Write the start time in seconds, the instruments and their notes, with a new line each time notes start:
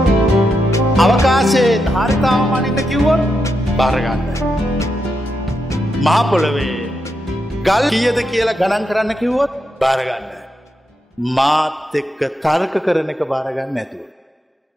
Already playing: nylon-string guitar E3
0.06 upright bass A1, nylon-string guitar G3 C4 E4, trombone A3, kick, closed hi-hat
0.28 upright bass A1, nylon-string guitar A2 G3 C4 E4, trombone G3, kick, closed hi-hat
0.50 upright bass A1, closed hi-hat
0.73 cross-stick, closed hi-hat
0.77 trombone C4
0.95 nylon-string guitar G3 C4 E4, trombone B3, kick, closed hi-hat
1.17 upright bass E2, nylon-string guitar E3, kick, cross-stick, closed hi-hat
1.41 nylon-string guitar G3 C4 E4, closed hi-hat
1.64 closed hi-hat
1.86 upright bass F1, kick, closed hi-hat
2.07 upright bass E1, nylon-string guitar E3 G#3 D4 F4, kick, cross-stick, closed hi-hat
2.30 upright bass E1, nylon-string guitar G#3 D4 F4, closed hi-hat
2.55 closed hi-hat
2.77 cross-stick, closed hi-hat
2.99 upright bass B1, nylon-string guitar B2 G#3 D4 F4, kick, closed hi-hat
3.22 closed hi-hat
3.45 cross-stick, closed hi-hat
3.66 upright bass E1, nylon-string guitar G#3 D4 F4, kick, closed hi-hat
3.89 upright bass E1, nylon-string guitar E3 G#3 D4 F4, kick, closed hi-hat
4.12 upright bass E1, closed hi-hat
4.35 cross-stick, closed hi-hat
4.40 trombone D4
4.57 nylon-string guitar G#3 D4 F4, trombone B3, kick, closed hi-hat
4.80 upright bass B1, nylon-string guitar B2, kick, cross-stick, closed hi-hat
5.03 nylon-string guitar G#3 D4 F4, closed hi-hat
5.26 closed hi-hat
5.48 upright bass E1, kick, closed hi-hat
5.70 upright bass A1, nylon-string guitar A2 G3 C4 E4, kick, cross-stick, closed hi-hat
5.93 upright bass A1, nylon-string guitar G3 C4 E4, closed hi-hat
6.15 closed hi-hat
6.37 cross-stick, closed hi-hat
6.60 upright bass E2, nylon-string guitar E3 G3 C4 E4, kick, closed hi-hat
6.83 closed hi-hat
7.05 cross-stick, closed hi-hat
7.27 upright bass A1, nylon-string guitar G3 C4 E4, kick, closed hi-hat
7.50 upright bass A1, nylon-string guitar A2 G3 C4 E4, kick, closed hi-hat
7.72 upright bass A1, closed hi-hat
7.95 trombone D4, cross-stick, closed hi-hat
8.17 nylon-string guitar G3 C4 E4, kick, closed hi-hat
8.22 trombone C4
8.40 upright bass E2, nylon-string guitar E3, kick, cross-stick, closed hi-hat
8.63 nylon-string guitar G3 C4 E4, closed hi-hat
8.85 closed hi-hat
9.07 upright bass A1, kick, closed hi-hat
9.30 upright bass E1, nylon-string guitar E3 G#3 D4 F4, kick, cross-stick, closed hi-hat
9.52 upright bass E1, nylon-string guitar G#3 D4 F4, trombone G#3, closed hi-hat
9.75 trombone B3, closed hi-hat
9.98 cross-stick, closed hi-hat
10.19 upright bass B1, nylon-string guitar B2 G#3 D4 F4, kick, closed hi-hat
10.25 trombone D4
10.43 trombone B3, closed hi-hat
10.65 cross-stick, closed hi-hat
10.88 upright bass E1, nylon-string guitar G#3 D4 F4, kick, closed hi-hat
11.10 upright bass E1, nylon-string guitar E3 G#3 D4 F4, kick, closed hi-hat
11.34 upright bass E1, trombone B3, closed hi-hat
11.56 trombone D4, cross-stick, closed hi-hat
11.78 nylon-string guitar G#3 D4 F4, kick, closed hi-hat
12.01 upright bass B1, nylon-string guitar B2, kick, cross-stick, closed hi-hat
12.06 trombone F4
12.24 nylon-string guitar G#3 D4 F4, trombone D4, closed hi-hat
12.47 closed hi-hat
12.69 upright bass E1, kick, closed hi-hat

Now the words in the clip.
අවකාශයේ ධාරිතාව මනින්න කිව්වොත් බාරගන්න. මහපොළවේ ගල් කියද කියලා ගණන් කරන්න කිව්වොත් බාරගන්න. මාත් එක්ක තර්ක කරන එක බාරගන්න නැතුව.